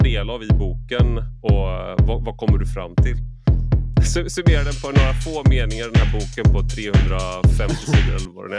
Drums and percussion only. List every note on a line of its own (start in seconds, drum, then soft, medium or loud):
0.00 kick loud
0.50 kick loud
0.99 kick loud
1.49 kick loud
1.99 kick loud
2.48 kick loud
2.98 kick loud
3.47 kick loud
3.72 kick medium
3.97 kick loud
4.47 kick loud
4.47 closed hi-hat medium
4.47 crash loud
4.47 shaker soft
4.60 shaker soft
4.71 open hi-hat loud
4.71 shaker medium
4.84 closed hi-hat medium
4.84 shaker soft
4.96 kick loud
4.96 clap loud
4.96 closed hi-hat medium
4.96 shaker soft
5.09 shaker soft
5.21 open hi-hat loud
5.21 shaker medium
5.34 closed hi-hat medium
5.34 shaker soft
5.46 kick loud
5.46 closed hi-hat medium
5.46 shaker soft
5.59 shaker soft
5.70 open hi-hat loud
5.70 shaker medium
5.83 closed hi-hat medium
5.83 shaker soft
5.95 kick loud
5.95 clap loud
5.95 closed hi-hat medium
5.95 shaker soft
6.08 shaker soft
6.20 open hi-hat loud
6.20 shaker medium
6.32 closed hi-hat medium
6.32 shaker soft
6.45 kick loud
6.45 closed hi-hat medium
6.45 shaker soft
6.58 shaker soft
6.69 open hi-hat loud
6.69 shaker medium
6.82 closed hi-hat medium
6.82 shaker soft
6.94 kick loud
6.94 clap loud
6.94 closed hi-hat medium
6.94 shaker soft
7.07 shaker soft
7.19 open hi-hat loud
7.19 shaker medium
7.32 closed hi-hat medium
7.32 shaker soft
7.44 kick loud
7.44 closed hi-hat medium
7.44 shaker soft
7.57 shaker soft
7.69 open hi-hat loud
7.69 shaker medium
7.81 closed hi-hat medium
7.81 shaker soft
7.93 kick loud
7.93 clap loud
7.93 closed hi-hat medium
7.93 shaker soft
8.06 shaker soft
8.18 open hi-hat loud
8.18 shaker medium